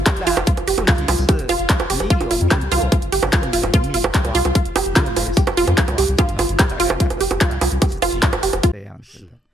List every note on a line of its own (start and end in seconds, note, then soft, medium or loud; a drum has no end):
0.06 0.09 G4 medium
0.06 kick loud
0.06 clap loud
0.06 closed hi-hat loud
0.06 high bongo soft
0.16 0.23 F1 medium
0.16 closed hi-hat soft
0.27 0.33 F1 loud
0.27 0.31 F4 loud
0.27 open hi-hat loud
0.37 0.43 F1 medium
0.37 closed hi-hat soft
0.37 high bongo medium
0.47 0.54 F4 medium
0.47 kick loud
0.47 closed hi-hat medium
0.57 0.64 F1 medium
0.57 closed hi-hat soft
0.57 high bongo soft
0.67 0.74 F1 loud
0.67 0.70 G4 medium
0.67 open hi-hat loud
0.78 0.84 F1 medium
0.78 closed hi-hat soft
0.78 high bongo soft
0.88 0.92 F4 loud
0.88 kick loud
0.88 clap loud
0.88 closed hi-hat medium
0.98 1.05 C2 medium
0.98 closed hi-hat soft
1.08 1.15 C2 medium
1.08 1.15 F4 medium
1.08 open hi-hat loud
1.08 high bongo medium
1.19 1.25 C2 medium
1.19 closed hi-hat soft
1.29 1.31 G4 medium
1.29 kick loud
1.29 closed hi-hat medium
1.29 high bongo soft
1.39 1.45 F1 medium
1.39 closed hi-hat soft
1.49 1.56 F1 loud
1.49 1.54 F4 loud
1.49 open hi-hat loud
1.49 high bongo soft
1.59 1.66 F1 medium
1.59 closed hi-hat soft
1.70 1.76 F4 medium
1.70 kick loud
1.70 clap loud
1.70 closed hi-hat loud
1.80 1.86 F1 medium
1.80 closed hi-hat soft
1.80 high bongo medium
1.90 1.96 F1 loud
1.90 1.93 G4 medium
1.90 open hi-hat loud
2.00 2.07 F1 medium
2.00 high bongo soft
2.10 2.15 F4 loud
2.10 kick loud
2.10 closed hi-hat medium
2.21 2.27 F1 medium
2.21 closed hi-hat soft
2.21 high bongo soft
2.31 2.37 F1 loud
2.31 2.38 F4 medium
2.31 open hi-hat loud
2.41 2.47 F2 medium
2.41 closed hi-hat soft
2.51 2.54 G4 medium
2.51 kick loud
2.51 clap loud
2.51 closed hi-hat medium
2.51 high bongo medium
2.61 2.68 C2 medium
2.61 closed hi-hat soft
2.72 2.78 C2 loud
2.72 2.76 F4 loud
2.72 open hi-hat loud
2.72 high bongo soft
2.82 2.88 C2 medium
2.82 closed hi-hat soft
2.92 2.99 F4 medium
2.92 kick loud
2.92 closed hi-hat medium
2.92 high bongo soft
3.02 3.09 G1 medium
3.02 closed hi-hat soft
3.12 3.19 G1 medium
3.12 3.15 G4 medium
3.12 open hi-hat loud
3.23 3.29 G1 medium
3.23 closed hi-hat soft
3.23 high bongo medium
3.33 3.37 F4 loud
3.33 kick loud
3.33 clap loud
3.33 closed hi-hat loud
3.43 3.49 F1 medium
3.43 closed hi-hat soft
3.43 high bongo soft
3.53 3.60 F1 loud
3.53 3.60 F4 medium
3.53 open hi-hat loud
3.63 3.70 F1 medium
3.63 closed hi-hat soft
3.63 high bongo soft
3.74 3.78 F4 loud
3.74 kick loud
3.74 closed hi-hat medium
3.74 high bongo soft
3.84 3.90 F1 medium
3.84 closed hi-hat soft
3.94 4.01 F1 loud
3.94 4.01 F4 medium
3.94 open hi-hat loud
4.04 4.11 F1 medium
4.04 closed hi-hat soft
4.04 high bongo medium
4.14 4.17 G4 medium
4.14 kick loud
4.14 clap loud
4.14 closed hi-hat medium
4.25 4.31 C2 medium
4.25 closed hi-hat soft
4.25 high bongo soft
4.35 4.41 C2 loud
4.35 4.39 F4 loud
4.35 open hi-hat loud
4.45 4.52 C2 medium
4.45 closed hi-hat soft
4.45 high bongo soft
4.55 4.62 F4 medium
4.55 kick loud
4.55 closed hi-hat medium
4.65 4.72 F1 medium
4.65 closed hi-hat soft
4.76 4.82 F1 loud
4.76 4.78 G4 medium
4.76 open hi-hat loud
4.76 high bongo medium
4.86 4.92 F1 medium
4.86 closed hi-hat soft
4.96 5.01 F4 loud
4.96 kick loud
4.96 clap loud
4.96 closed hi-hat loud
4.96 high bongo soft
5.06 5.13 F1 medium
5.06 closed hi-hat soft
5.16 5.23 F1 loud
5.16 5.23 F4 medium
5.16 open hi-hat loud
5.16 high bongo soft
5.27 5.33 F1 medium
5.27 closed hi-hat soft
5.37 5.40 G4 medium
5.37 kick loud
5.37 closed hi-hat loud
5.47 5.54 F1 medium
5.47 closed hi-hat soft
5.47 high bongo medium
5.57 5.64 F1 loud
5.57 5.62 F4 loud
5.57 open hi-hat loud
5.67 5.74 F2 medium
5.67 closed hi-hat soft
5.67 high bongo soft
5.78 5.85 F4 medium
5.78 kick loud
5.78 clap loud
5.78 closed hi-hat medium
5.88 5.94 C2 medium
5.88 closed hi-hat soft
5.88 high bongo soft
5.98 6.05 C2 loud
5.98 6.01 G4 medium
5.98 open hi-hat loud
6.08 6.15 C2 medium
6.08 closed hi-hat soft
6.19 6.23 F4 loud
6.19 kick loud
6.19 closed hi-hat medium
6.19 high bongo medium
6.29 6.35 G1 medium
6.29 closed hi-hat soft
6.39 6.45 G1 loud
6.39 6.46 F4 medium
6.39 open hi-hat loud
6.39 high bongo soft
6.49 6.56 G1 medium
6.49 closed hi-hat soft
6.59 6.62 G4 medium
6.59 kick loud
6.59 clap loud
6.59 closed hi-hat loud
6.59 high bongo soft
6.70 6.76 F1 medium
6.70 closed hi-hat soft
6.80 6.86 F1 loud
6.80 6.84 F4 loud
6.80 open hi-hat loud
6.90 6.96 F1 medium
6.90 high bongo medium
7.00 7.07 F4 medium
7.00 kick loud
7.00 closed hi-hat loud
7.10 7.17 F1 medium
7.10 closed hi-hat soft
7.10 high bongo soft
7.21 7.27 F1 loud
7.21 7.23 G4 medium
7.21 open hi-hat loud
7.31 7.37 F1 loud
7.31 closed hi-hat soft
7.31 high bongo soft
7.41 7.46 F4 loud
7.41 kick loud
7.41 clap loud
7.41 closed hi-hat medium
7.51 7.58 C2 medium
7.51 closed hi-hat soft
7.61 7.68 C2 loud
7.61 7.68 F4 medium
7.61 open hi-hat loud
7.61 high bongo medium
7.72 7.78 C2 medium
7.72 closed hi-hat soft
7.82 7.85 G4 medium
7.82 kick loud
7.82 closed hi-hat loud
7.82 high bongo soft
7.92 7.98 F1 medium
7.92 closed hi-hat soft
8.02 8.09 F1 loud
8.02 8.07 F4 loud
8.02 open hi-hat loud
8.02 high bongo soft
8.12 8.19 F1 medium
8.12 closed hi-hat soft
8.23 8.29 F4 medium
8.23 kick loud
8.23 clap loud
8.23 closed hi-hat loud
8.33 8.39 F1 medium
8.33 closed hi-hat soft
8.33 high bongo medium
8.43 8.49 F1 loud
8.43 8.46 G4 medium
8.43 open hi-hat loud
8.53 8.60 F1 medium
8.53 closed hi-hat soft
8.53 high bongo soft
8.63 8.68 F4 loud
8.63 kick loud
8.63 closed hi-hat loud